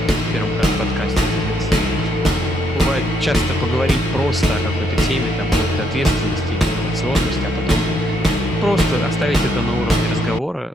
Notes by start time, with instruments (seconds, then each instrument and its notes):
0.09 picked electric bass A1, kick, snare, crash
0.63 picked electric bass C2, kick, snare, crash
1.17 picked electric bass A1, kick, snare, crash
1.45 picked electric bass A1
1.71 picked electric bass C2, kick, snare, crash
1.98 picked electric bass A1
2.25 picked electric bass F1, kick, snare, crash
2.80 picked electric bass A1, kick, snare, crash
3.35 picked electric bass F1, kick, snare, crash
3.62 picked electric bass F1
3.89 picked electric bass A1, kick, snare, crash
4.17 picked electric bass F1
4.43 picked electric bass F1, kick, snare, crash
4.98 picked electric bass A1, kick, snare, crash
5.52 picked electric bass F1, kick, snare, crash
5.79 picked electric bass F1
6.05 picked electric bass A1, kick, snare, crash
6.32 picked electric bass F1
6.61 picked electric bass A1, kick, snare, crash
7.15 picked electric bass C2, kick, snare, crash
7.69 picked electric bass A1, kick, snare, crash
7.96 picked electric bass A1
8.25 picked electric bass C2, kick, snare, crash
8.52 picked electric bass A1
8.78 picked electric bass A1, kick, snare, crash
9.35 picked electric bass C2, kick, snare, crash
9.90 picked electric bass A1, kick, snare, crash
10.16 picked electric bass A1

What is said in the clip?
в первом подкасте делился даже, что бывает часто поговорить просто о какой-то теме, там, будь то ответственность или инновационность, а потом просто оставить это на уровне разговора.